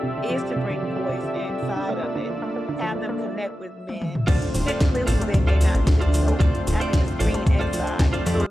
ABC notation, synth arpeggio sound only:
X:1
M:4/4
L:1/16
Q:1/4=113
K:Dm
V:1 name="Synth arpeggio sound" clef=bass
C, D, F, G, C, D, F, G, C, D, F, G, C, D, A, B, | D, F, A, B, D, F, A, B, z8 | C, D, F, A, C, D, F, A, C, D, F, A, C, D, F, A, | C, D, F, A, C, D, F, A, C, D, F, A, C, D, F, G, |]